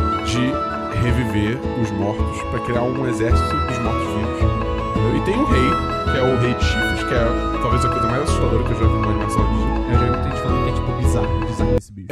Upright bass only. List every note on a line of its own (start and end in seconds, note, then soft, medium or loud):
3.30 3.73 E2 medium
3.85 4.28 E2 medium
4.40 4.83 A1 medium
4.96 5.39 A1 loud
5.51 5.94 E1 medium
6.06 6.49 E1 medium
6.62 7.04 A1 medium
7.17 7.60 A1 medium
7.72 8.15 E1 medium
8.28 8.70 E1 loud
8.83 9.25 A1 loud
9.38 9.81 A1 loud
9.93 10.36 E1 loud
10.49 10.91 E1 medium
11.04 11.46 E1 medium
11.59 11.78 E1 loud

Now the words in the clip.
de reviver os mortos pra criar um exército dos mortos-vivos. Entendeu? E tem um rei, que é o rei de chifres, que é talvez a coisa mais assustadora que eu já vi numa animação da Disney. Eu já vi muita gente falando que é, tipo, bizarro o design desse bicho.